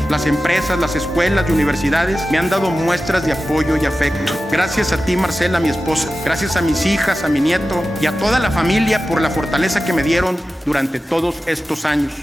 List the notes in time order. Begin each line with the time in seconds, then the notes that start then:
Already playing: D2 D3 C4 F#4
0.00 C5
0.16 C4 D#4 F#4 D5
0.60 A1 A2
0.83 C4 D#4 F#4
1.05 C5
1.10 D5
1.26 A1 A#3 F4 A4
1.30 D#5
1.47 G1 G3 A#3 F4
1.52 A5
1.69 G1
2.14 A#3 F4 A4 G5
2.35 D2 D3
2.56 A#3 F4 A4 F5
2.79 D5
3.00 A#1 F5
3.22 C2 C3 A#3 E4 A4 D5 E5
3.43 C2 D5
3.66 A#3 E4 A4
4.10 G2
4.32 A#3 E4 A4
4.52 E5
4.73 C2 C4 E4 A4 C5
4.94 F2 F3 E5
4.99 A3 E6
5.20 F2
5.62 C4 E4 A4 F5 G5
5.84 C2 C3 G5
6.05 C4 A4 F5
6.50 F2 A5
6.66 C6
6.71 E2 E3 B3 D4 G4 E5
6.82 D6
6.93 E2
7.15 B3 D4 G4 D5
7.38 C#5
7.58 A1 A2 G3 A#3 C#4 C#5
7.81 G3 A#3 C#4
8.06 C#5
8.24 A1 F3 C4 E4 A#4 D5
8.45 D2 D3 C4 E5 G5
8.67 D2
9.11 F#3 A3 D#4 A4 F5
9.26 C5
9.32 B1 B2 B3 A4 D#5
9.56 F#3 A3 D#4 F5
9.98 B1 C#5
10.19 E2 E3 A#3 D4 G4 E5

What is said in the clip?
las empresas, las escuelas y universidades me han dado muestras de apoyo y afecto. Gracias a ti, Marcela, mi esposa. Gracias a mis hijas, a mi nieto y a toda la familia por la fortaleza que me dieron durante todos estos años.